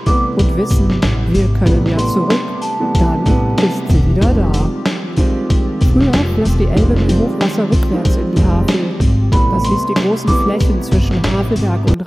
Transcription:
Already playing: C3 A3 B3 E4 G4
0.06 C3 E3 G3 A3 B3 D6, kick, shaker, sleigh bells
0.39 kick, closed hi-hat, sleigh bells
0.70 G1, kick, closed hi-hat, shaker, sleigh bells
0.90 snare
1.02 A1, snare, closed hi-hat, sleigh bells
1.35 G#1, shaker, sleigh bells
1.65 A1 C3 E3 G3 A3 B3 D4, kick, closed hi-hat, sleigh bells
1.86 snare
1.95 C3 E3 G3 A3 B3 C6, closed hi-hat, shaker, sleigh bells
2.30 snare, closed hi-hat, sleigh bells
2.61 A5, shaker, sleigh bells
2.80 C3 E3 G3 A3 B3
2.95 kick, closed hi-hat, sleigh bells
3.26 A1 C3 E3 G3 A3 B3, kick, closed hi-hat, shaker, sleigh bells
3.58 snare, closed hi-hat, sleigh bells
3.90 E1, kick, shaker, sleigh bells
4.20 F1 D#3 F3 G3 G#3 C4 F4, kick, closed hi-hat, sleigh bells
4.54 closed hi-hat, shaker, sleigh bells
4.86 snare, closed hi-hat, sleigh bells
5.16 D#3 F3 G3 G#3 C4, kick, shaker, sleigh bells
5.50 kick, closed hi-hat, sleigh bells
5.81 E1, kick, closed hi-hat, shaker, sleigh bells
6.01 snare
6.13 F1, snare, closed hi-hat, sleigh bells
6.45 E1, shaker, sleigh bells
6.75 F1 D#3 F3 G3 G#3 C4, kick, closed hi-hat, sleigh bells
6.96 snare
7.08 D#3 F3 G3 G#3 C4, closed hi-hat, shaker, sleigh bells
7.41 snare, closed hi-hat, sleigh bells
7.72 kick, shaker, sleigh bells
7.93 D#3 F3 G3 G#3 C4
8.05 kick, closed hi-hat, sleigh bells
8.36 F1 D#3 F3 G3 G#3 C4, kick, closed hi-hat, shaker, sleigh bells
8.68 snare, closed hi-hat, sleigh bells
9.00 G#1, kick, shaker, sleigh bells
9.31 A1 C3 E3 G3 A3 B3 E4 G4 B5, kick, closed hi-hat, sleigh bells
9.64 C6, closed hi-hat, shaker, sleigh bells
9.96 snare, closed hi-hat, sleigh bells
10.27 C3 E3 G3 A3 B3 D6, kick, shaker, sleigh bells
10.60 kick, closed hi-hat, sleigh bells
10.91 G1, kick, closed hi-hat, shaker, sleigh bells
11.11 snare
11.24 A1, snare, closed hi-hat, sleigh bells
11.56 G#1, shaker, sleigh bells
11.87 A1 C3 E3 G3 A3 B3 D4, kick, closed hi-hat, sleigh bells

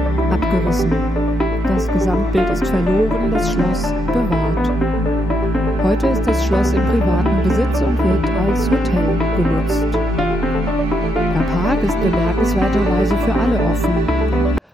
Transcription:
Already playing: C2 E3 A3 D4 G4
0.06 D5
0.18 E4 G4
0.30 A4
0.42 A1 E4
0.50 A3
0.55 A4
0.67 B3 D5
0.79 G4
0.84 D4
0.91 C4 A4
1.16 D4 A4
1.28 D5
1.40 E4 G4
1.52 A4
1.65 C4
1.77 A4
1.89 D4 D5
2.01 G4
2.13 E4 A4
2.37 F1 F4 A4
2.50 D5
2.62 C4 G4
2.74 A4
2.86 D4
2.99 A4
3.11 E4 D5
3.23 G4
3.35 F4 A4
3.59 C4
3.71 D5
3.84 D4 A5
3.96 A5
4.08 E4 C5
4.32 A1 E4 A4
4.45 A4
4.57 B3
4.69 D5
4.81 C4 G4
4.93 A4
5.06 D4 A4
5.30 E4 D5
5.42 G4
5.54 C4 A4
5.67 A4
5.79 D4
5.91 D5
6.03 E4 G4
6.16 A4
6.28 C2 E4 A4
6.52 B3 D5
6.65 G4
6.77 C4 A4
6.89 A4
7.01 D4
7.13 D5
7.26 E4 G4
7.38 A4
7.50 C4 A4
7.74 D4 D5
7.86 G4
7.99 E4 A4
8.11 A4
8.23 A1 E4
8.35 D5
8.47 B3 G4
8.59 A4
8.72 C4 A4
8.96 D4 D5
9.08 G4
9.20 E4 A4
9.33 A4
9.45 C4
9.57 D5
9.70 D4 G4
9.82 A4
9.94 E4 A4
10.18 F1 F4 D5
10.30 G4
10.43 C4 A4
10.55 A4
10.67 D4
10.79 D5
10.91 E4 G4
11.04 A4
11.16 F4 A4
11.40 C4 E5
11.52 E5
11.64 D4 A5
11.77 A4
11.89 E4 A5
12.01 A4
12.13 A1 E4 G4
12.26 A4
12.37 B3 A4
12.62 C4 D5
12.74 G4
12.86 D4 A4
12.99 A4
13.11 E4
13.23 D5
13.35 C4 G4
13.47 A4
13.59 D4 A4
13.84 E4 D5
13.96 G4
14.08 C2 E4 A4
14.21 A4
14.32 B3
14.45 D5

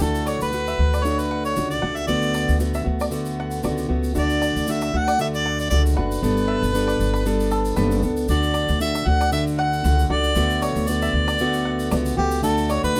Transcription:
0.00 D2 D3 A3 D4 F#4 A4, shaker
0.15 shaker
0.27 C#5 D5, shaker
0.41 D2 B4, shaker
0.52 D3 A3 D4 F#4, shaker
0.67 E5, shaker
0.79 D2
0.94 D5, shaker
1.04 D3 A3 D4 F#4 C#5, shaker
1.19 B4, shaker
1.31 F#5
1.45 C#5, shaker
1.56 C#2 D3 A3 D4 F#4, shaker
1.71 D5, shaker
1.82 C#2 A3 D4 F#4 F#5
1.96 E5, shaker
2.08 D2 D3 A3 B3 F#4 D5, shaker
2.22 shaker
2.34 D5, shaker
2.48 D2, shaker
2.59 D3 A3 B3 F#4, shaker
2.74 E5, shaker
2.84 D2 A3 B3 F#4
3.00 D5, shaker
3.10 D3 A3 B3 F#4, shaker
3.25 shaker
3.40 F#5
3.51 shaker
3.63 C#2 D3 A3 B3 F#4 D5, shaker
3.78 shaker
3.89 C#2 A3 B3 F#4
4.04 shaker
4.15 D2 D3 A3 D4 F#4, shaker
4.19 D5
4.30 shaker
4.42 D5, shaker
4.55 D2, shaker
4.67 D3 A3 D4 F#4, shaker
4.71 E5
4.81 E5, shaker
4.94 D2 A3 D4 F#4 F#5
5.08 D5, shaker
5.19 D3 A3 D4 F#4 E5, shaker
5.34 D5, shaker
5.46 F#5
5.59 D5, shaker
5.70 C#2 D3 A3 D4 F#4 D5, shaker
5.86 shaker
5.97 F#1 A3 D4 F#4 B4 F#5
6.12 shaker
6.23 G1 G3 B3 D4 A4, shaker
6.37 shaker
6.48 E5
6.63 G1, shaker
6.74 G3 B3 D4 A4, shaker
6.87 D5, shaker
7.00 G1, shaker
7.14 B4, shaker
7.26 G3 B3 D4 A4, shaker
7.40 shaker
7.51 A4, shaker
7.65 shaker
7.76 F#1 G3 B3 D4 A4 B4, shaker
7.91 shaker
8.02 C#2 B3 D4 A4, shaker
8.17 shaker
8.28 D2 D3 A3 D4 F#4 D5, shaker
8.43 shaker
8.54 D5, shaker
8.68 D2, shaker
8.80 D3 A3 D4 F#4 E5, shaker
8.95 E5, shaker
9.06 D2 A3 D4 F#4 F#5
9.21 D5, shaker
9.32 D3 A3 D4 F#4 E5, shaker
9.47 shaker
9.58 F#5
9.73 shaker
9.84 C#2 D3 A3 D4 F#4, shaker
9.99 shaker
10.10 C#2 A3 D4 F#4 D5 F#5
10.24 shaker
10.35 D2 D3 A3 B3 F#4, shaker
10.50 shaker
10.62 C#5 D5, shaker
10.75 D2, shaker
10.87 D3 A3 B3 F#4 D5, shaker
11.02 E5, shaker
11.13 D2
11.28 D5, shaker
11.39 D3 A3 B3 F#4, shaker
11.53 shaker
11.65 F#5
11.79 shaker
11.91 C#2 D3 A3 B3 F#4 D5, shaker
12.06 shaker
12.17 C#2 A3 B3 F#4 G4
12.31 shaker
12.43 D2 D3 A3 D4 F#4 A4, shaker
12.58 shaker
12.69 C#5 D5, shaker
12.83 D2 B4, shaker
12.96 D3 A3 D4, shaker

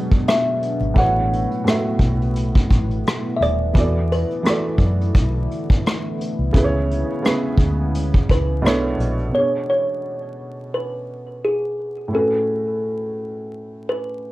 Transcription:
Already playing: B2 F#3 G#3 B3 D4 G#4 B4 C#5 D5
0.11 kick, closed hi-hat
0.28 E5, cross-stick, closed hi-hat
0.63 closed hi-hat
0.81 G#1, closed hi-hat
0.94 A1 A2 A3 E4 F#4, kick, closed hi-hat
0.98 B4 C#5 F#5
1.33 closed hi-hat
1.51 closed hi-hat
1.64 A2 A3 F#4 B4, cross-stick, closed hi-hat
1.69 E5
1.99 B1, kick, closed hi-hat
2.22 closed hi-hat
2.36 closed hi-hat
2.56 kick
2.71 A1, kick, closed hi-hat
2.91 closed hi-hat
3.07 cross-stick, closed hi-hat
3.36 D#1 E5
3.42 D5, closed hi-hat
3.73 E2 D3 E3 B3 F#4 A4, kick, closed hi-hat
3.78 D5
4.12 B4, closed hi-hat
4.30 closed hi-hat
4.43 E3 B3 F#4 A4, cross-stick, closed hi-hat
4.48 D5
4.78 F#2, kick, closed hi-hat
5.01 closed hi-hat
5.15 B1, kick, closed hi-hat
5.51 closed hi-hat
5.70 kick, closed hi-hat
5.85 cross-stick, closed hi-hat
6.20 closed hi-hat
6.39 C2
6.52 C#2 C#3 E3 G#3 B3 E4 G#4, kick, closed hi-hat
6.58 B4
6.64 C#5
6.91 closed hi-hat
7.22 C#3 B3 E4, cross-stick, closed hi-hat
7.26 G#4 B4
7.57 D2, kick, closed hi-hat
7.94 closed hi-hat
8.14 kick
8.29 C#2 B4, kick, closed hi-hat
8.62 B1 B2 B3 D4 E4, closed hi-hat
8.66 A4 C#5, cross-stick
8.98 A#1, closed hi-hat
9.19 closed hi-hat
9.29 B2 B3
9.34 D4 G#4 C#5
9.39 C#5
9.70 C#5
10.75 B4
11.45 G#4
12.08 A2 A3
12.13 C#4 F#4 A4
12.19 B4
13.89 B4

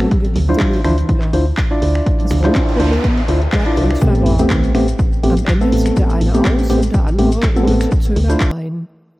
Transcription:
Already playing: A4
0.00 finger snap
0.11 kick, closed hi-hat
0.25 closed hi-hat
0.36 D2, open hi-hat, high conga, low conga
0.48 D4 E4 F4 C5, high conga
0.60 kick, clap, closed hi-hat
0.73 open hi-hat
0.84 D2 D4 E4 F4 C5, finger snap, open hi-hat
0.98 closed hi-hat
1.09 kick, closed hi-hat
1.22 clap, closed hi-hat
1.33 D2 D4 E4 F4 C5, open hi-hat
1.57 kick, clap, closed hi-hat
1.71 D4 E4 F4 D5
1.82 D2, open hi-hat
1.95 finger snap
2.06 kick, closed hi-hat, noise sweep
2.20 closed hi-hat, high conga
2.30 D2, finger snap, open hi-hat, high conga, low conga
2.44 D4 E4 F4 C5, clap, closed hi-hat, high conga
2.55 kick, clap, closed hi-hat
2.69 open hi-hat
2.80 D2 D4 E4 F4 C5, open hi-hat
2.93 closed hi-hat
3.04 kick, closed hi-hat
3.17 open hi-hat
3.28 D2 D4 E4 F4 C5, open hi-hat
3.42 closed hi-hat
3.52 kick, clap, closed hi-hat
3.66 D4 E4 F4 D5, closed hi-hat
3.77 C2, open hi-hat
3.91 finger snap, closed hi-hat
4.01 A3 B3 C4 G4, kick, sub drop, maracas
4.15 closed hi-hat, maracas
4.26 A1, open hi-hat
4.39 A3 B3 C4 G4, closed hi-hat, maracas
4.50 kick, clap, maracas
4.64 closed hi-hat, maracas
4.75 A1 A3 B3 C4 G4, finger snap, open hi-hat
4.88 closed hi-hat, maracas
4.99 kick, maracas
5.12 maracas
5.23 A1 A3 B3 C4 G4, open hi-hat
5.37 closed hi-hat, maracas
5.48 kick, clap, maracas
5.61 A3 B3 C4 A4, closed hi-hat, maracas
5.72 A1, open hi-hat
5.86 finger snap, closed hi-hat, maracas
5.96 kick, maracas
6.10 closed hi-hat, maracas
6.21 A1, open hi-hat
6.34 A3 B3 C4 G4, closed hi-hat, maracas
6.45 kick, clap, maracas
6.59 closed hi-hat, maracas
6.70 A1 A3 B3 C4 G4, open hi-hat
6.83 closed hi-hat, maracas
6.94 kick, maracas
7.08 maracas
7.18 A1 A3 B3 C4 G4, open hi-hat
7.32 closed hi-hat, maracas
7.42 kick, clap, maracas
7.56 A3 B3 C4 A4, closed hi-hat, maracas
7.67 A1, open hi-hat
7.80 finger snap, closed hi-hat, maracas
7.91 kick, maracas
8.05 closed hi-hat, maracas
8.16 D2, open hi-hat
8.29 D4 E4 F4 C5, closed hi-hat, maracas
8.40 kick, clap, maracas

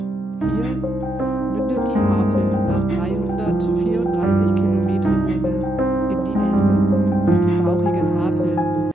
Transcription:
Already playing: C3 D#3 G3 C4
0.41 C2 D#4
0.64 D#4
0.84 C5
1.03 G5
1.20 C4
1.41 D#4
1.59 C5
1.76 A#3 G5
1.95 G2 G#3
2.16 D#4
2.34 C5
2.54 G5
2.66 C2
2.70 G3
2.91 F4
3.10 B4
3.29 G5
3.46 F3
3.68 F4
3.87 B4
4.06 G5
4.23 G2 G3
4.45 F4
4.66 B4
4.86 G5
5.05 C2 D#4
5.26 D#4
5.44 C5
5.63 G5
5.79 C4
6.00 D#4
6.18 C5
6.35 G#3 G5
6.53 G2 G3
6.74 D#4
6.92 C5
7.12 G5
7.27 G#2 F3
7.49 D#4
7.67 C5
7.86 G#5
8.01 D#3
8.22 D#4
8.40 C5
8.57 G#5
8.76 D#3

